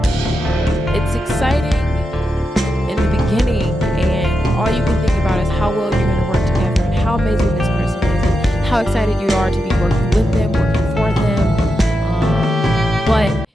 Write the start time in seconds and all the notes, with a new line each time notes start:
0.03 D1 D2 F4 C5 D5 F5 A5, kick, floor tom, crash
0.25 floor tom
0.45 D1 A3 C5
0.67 floor tom
0.87 F1 F4 D5
1.29 D1 A3 F5, floor tom
1.51 floor tom
1.71 D1 C4 D5, kick, floor tom
2.13 D1 D3
2.55 C2 C4 A4, snare
2.97 D1 A3, floor tom
3.19 mid tom
3.39 D1 D2, kick, floor tom
3.61 floor tom
3.81 D1 A3, floor tom
4.03 floor tom
4.23 D1 F4
4.45 mid tom
4.65 D1 A3 D5, floor tom
4.87 floor tom
5.08 D1 C4 D5, kick, floor tom
5.29 floor tom
5.50 D3 C5
5.92 D1 C4, mid tom
6.33 F1 A3 D5, floor tom, mid tom
6.55 mid tom
6.76 G1 G2 F4 A#4 F5 G5, kick, floor tom
6.97 floor tom
7.18 G1 A#3 C5
7.39 floor tom
7.60 A#1 G4 D5
8.02 G1 A#3 F5, floor tom
8.23 floor tom
8.44 G1 D4 D5, kick, floor tom
8.86 G1 G3
9.29 F1 D4 A#4, snare
9.70 G1 A#3, floor tom
9.91 mid tom
10.12 A1 A2 E4 A4 C#5 E5, kick, floor tom
10.33 floor tom
10.54 A1 C#4, floor tom
10.75 floor tom
10.97 A1 A4
11.16 mid tom
11.37 A1 E5, floor tom
11.58 floor tom
11.79 A1 E4 E5, kick, snare
12.22 A3 G4 C#5, high tom
12.43 high tom
12.64 A1 E4, mid tom
13.07 C#2, floor tom
13.27 floor tom